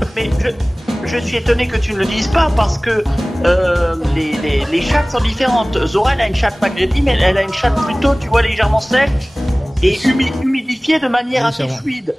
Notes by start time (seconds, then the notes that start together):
0.03 open hi-hat, shaker
0.19 C2 E3 B3 D#4 B4, closed hi-hat, high conga, shaker
0.31 C#2, kick, closed hi-hat, muted conga, shaker
0.49 shaker
0.60 kick, closed hi-hat
0.76 E2, snare, shaker
0.88 E2 E3 B3 D#4 G#4, snare, closed hi-hat, high conga, shaker
1.05 E2 E3 B3 D#4 B4, shaker
1.17 open hi-hat
1.33 low conga, shaker
1.46 E2, kick, closed hi-hat, muted conga, shaker
1.63 shaker
1.74 kick, snare, closed hi-hat, muted conga
1.91 snare, closed hi-hat, shaker
2.03 snare, closed hi-hat, high conga, shaker
2.20 B1 E3 B3 D#4 G#4, shaker
2.32 B1, kick, open hi-hat, shaker
2.48 C2 E3 B3 D#4 G#4, kick, snare, closed hi-hat, high conga, shaker
2.61 C#2, kick, closed hi-hat, muted conga, shaker
2.77 shaker
2.89 C#3, closed hi-hat
3.05 C#3, kick, snare, shaker
3.17 E3 B3 D#4 G#4, snare, closed hi-hat, high conga, shaker
3.35 E2 E3 B3 D#4 G#4, shaker
3.46 kick, snare, closed hi-hat
3.63 C#2, low conga, shaker
3.75 C#2, kick, closed hi-hat, muted conga, shaker
3.93 shaker
4.04 C#3, kick, snare, closed hi-hat, muted conga
4.20 snare, closed hi-hat, shaker
4.32 C#2, snare, closed hi-hat, high conga, shaker
4.49 C#2, kick, shaker
4.61 open hi-hat, shaker
4.77 F1 E3 B3 D#4 B4, snare, high conga, shaker
4.90 F#1 E3 A#3 C#4 A#4, kick, closed hi-hat, muted conga, shaker
5.07 shaker
5.19 kick, closed hi-hat, muted conga
5.35 A#1, snare, shaker
5.46 A#1 F#3 A#3 E4 A4, snare, closed hi-hat, high conga, shaker
5.63 A#1 F#3 A#3 E4 A#4, shaker
5.76 closed hi-hat
5.92 low conga, shaker
6.04 A#1, kick, closed hi-hat, muted conga, low conga, shaker
6.22 shaker
6.33 kick, snare, closed hi-hat, muted conga
6.49 snare, closed hi-hat, shaker
6.62 snare, closed hi-hat, high conga, shaker
6.78 E1, shaker
6.91 B1, kick, open hi-hat, shaker
7.07 C2 F#3 A#3 E4 A4, kick, snare, closed hi-hat, high conga, shaker
7.19 C#2, kick, closed hi-hat, muted conga, shaker
7.36 shaker
7.48 C#3, closed hi-hat, muted conga
7.64 C#3, kick, snare, shaker
7.76 E3 B3 D#4 G#4, snare, closed hi-hat, high conga, shaker
7.93 E2 E3 B3 D#4 G#4, shaker
8.05 kick, snare, closed hi-hat
8.21 C#2, low conga, shaker
8.33 C#2, kick, closed hi-hat, muted conga, shaker
8.51 shaker
8.62 C#3, kick, snare, closed hi-hat, muted conga
8.78 snare, closed hi-hat, shaker
8.91 C#2, snare, closed hi-hat, high conga, shaker
9.07 C#2, kick, shaker
9.19 open hi-hat, shaker
9.36 C2 E3 B3 D#4 B4, snare, high conga, shaker
9.48 C#2, kick, closed hi-hat, muted conga, shaker
9.66 shaker
9.76 kick, closed hi-hat, muted conga
9.92 E2, snare, shaker
10.04 E2 E3 B3 D#4 G#4, snare, closed hi-hat, high conga, shaker
10.21 E2 E3 B3 D#4 B4, shaker
10.33 closed hi-hat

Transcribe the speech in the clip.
Mais, mais je, je suis étonné que tu ne le dises pas parce que euh, les, les, les chattes sont différentes. Zora, elle a une chatte maghrébine, mais elle a une chatte plutôt, tu vois, légèrement sèche et humi- humidifiée de manière Oui, assez c'est fluide.